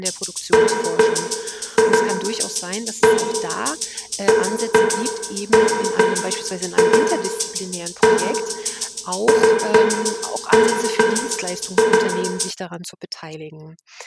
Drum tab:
SH |xxxxxxxxxxxxxxxx|xxxxxxxxxxxxxxxx|xxxxxxxxxxxxxxxx|xxxxxxxxxxxxxxxx|
SD |---r--r----rr---|---r-------r--r-|---r--r----rr---|---r-------rr-r-|

SH |xxxxxxxxxxxxxxxx|
SD |---r--r----rr---|